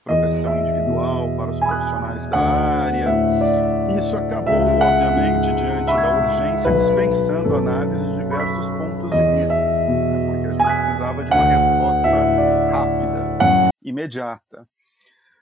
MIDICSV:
0, 0, Header, 1, 2, 480
1, 0, Start_track
1, 0, Tempo, 767263
1, 66, Time_signature, 3, 2, 24, 8
1, 1025, Tempo, 709220
1, 3905, Tempo, 782269
1, 4865, Tempo, 835655
1, 5825, Tempo, 751880
1, 6305, Tempo, 726392
1, 7745, Tempo, 685714
1, 8898, End_track
2, 0, Start_track
2, 0, Title_t, "Grand piano"
2, 0, Program_c, 0, 0
2, 53, Note_on_c, 0, 75, 59
2, 59, Note_on_c, 0, 40, 35
2, 187, Control_c, 0, 64, 127
2, 290, Note_on_c, 0, 76, 52
2, 301, Note_off_c, 0, 75, 0
2, 537, Note_on_c, 0, 47, 26
2, 1010, Note_on_c, 0, 80, 56
2, 1017, Note_off_c, 0, 76, 0
2, 1036, Note_on_c, 0, 83, 25
2, 1059, Note_on_c, 0, 87, 24
2, 1075, Note_on_c, 0, 90, 23
2, 1483, Note_off_c, 0, 40, 0
2, 1492, Note_off_c, 0, 83, 0
2, 1493, Note_on_c, 0, 78, 69
2, 1502, Note_on_c, 0, 38, 38
2, 1503, Note_off_c, 0, 87, 0
2, 1506, Note_off_c, 0, 80, 0
2, 1509, Note_off_c, 0, 47, 0
2, 1511, Note_off_c, 0, 90, 0
2, 1523, Control_c, 0, 64, 0
2, 1617, Control_c, 0, 64, 127
2, 1986, Note_on_c, 0, 76, 63
2, 1988, Note_off_c, 0, 78, 0
2, 1992, Note_on_c, 0, 45, 31
2, 2224, Note_on_c, 0, 74, 56
2, 2236, Note_off_c, 0, 76, 0
2, 2706, Note_off_c, 0, 74, 0
2, 2917, Note_off_c, 0, 38, 0
2, 2938, Note_on_c, 0, 76, 75
2, 2946, Note_on_c, 0, 37, 48
2, 2947, Note_off_c, 0, 45, 0
2, 2960, Control_c, 0, 64, 0
2, 3053, Control_c, 0, 64, 127
2, 3171, Note_on_c, 0, 78, 77
2, 3177, Note_off_c, 0, 76, 0
2, 3410, Note_on_c, 0, 44, 36
2, 3892, Note_on_c, 0, 76, 69
2, 3899, Note_on_c, 0, 83, 29
2, 3900, Note_off_c, 0, 78, 0
2, 3919, Note_on_c, 0, 85, 24
2, 3934, Note_on_c, 0, 88, 27
2, 3955, Note_on_c, 0, 92, 26
2, 4346, Note_off_c, 0, 83, 0
2, 4347, Note_off_c, 0, 37, 0
2, 4356, Note_off_c, 0, 85, 0
2, 4363, Note_off_c, 0, 88, 0
2, 4367, Note_off_c, 0, 76, 0
2, 4367, Note_on_c, 0, 71, 65
2, 4371, Note_off_c, 0, 44, 0
2, 4374, Note_off_c, 0, 92, 0
2, 4374, Note_on_c, 0, 35, 43
2, 4384, Control_c, 0, 64, 0
2, 4501, Control_c, 0, 64, 127
2, 4857, Note_on_c, 0, 69, 44
2, 4862, Note_off_c, 0, 71, 0
2, 4864, Note_on_c, 0, 42, 28
2, 5356, Note_on_c, 0, 83, 24
2, 5370, Note_on_c, 0, 85, 24
2, 5387, Note_on_c, 0, 88, 23
2, 5404, Note_on_c, 0, 95, 24
2, 5588, Note_off_c, 0, 69, 0
2, 5802, Note_off_c, 0, 35, 0
2, 5805, Note_off_c, 0, 83, 0
2, 5813, Note_off_c, 0, 85, 0
2, 5817, Note_on_c, 0, 75, 65
2, 5821, Note_off_c, 0, 88, 0
2, 5824, Note_off_c, 0, 42, 0
2, 5825, Note_on_c, 0, 40, 40
2, 5830, Note_off_c, 0, 95, 0
2, 5838, Control_c, 0, 64, 0
2, 5958, Control_c, 0, 64, 127
2, 6061, Note_on_c, 0, 76, 65
2, 6064, Note_off_c, 0, 75, 0
2, 6303, Note_on_c, 0, 47, 33
2, 6777, Note_on_c, 0, 80, 74
2, 6786, Note_off_c, 0, 76, 0
2, 6808, Note_on_c, 0, 87, 25
2, 6825, Note_on_c, 0, 90, 29
2, 6842, Note_on_c, 0, 95, 28
2, 7242, Note_off_c, 0, 40, 0
2, 7251, Note_off_c, 0, 87, 0
2, 7251, Note_on_c, 0, 78, 86
2, 7260, Note_off_c, 0, 90, 0
2, 7262, Note_off_c, 0, 80, 0
2, 7263, Note_on_c, 0, 38, 51
2, 7267, Note_off_c, 0, 47, 0
2, 7268, Note_off_c, 0, 95, 0
2, 7281, Control_c, 0, 64, 0
2, 7386, Control_c, 0, 64, 127
2, 7731, Note_on_c, 0, 76, 72
2, 7736, Note_off_c, 0, 78, 0
2, 7738, Note_on_c, 0, 45, 40
2, 7968, Note_on_c, 0, 74, 59
2, 7979, Note_off_c, 0, 76, 0
2, 8451, Note_off_c, 0, 74, 0
2, 8670, Note_off_c, 0, 38, 0
2, 8684, Note_on_c, 0, 78, 86
2, 8693, Note_on_c, 0, 42, 50
2, 8698, Note_off_c, 0, 45, 0
2, 8712, Control_c, 0, 64, 0
2, 8826, Control_c, 0, 64, 127
2, 8898, Note_off_c, 0, 42, 0
2, 8898, Note_off_c, 0, 78, 0
2, 8898, End_track
0, 0, End_of_file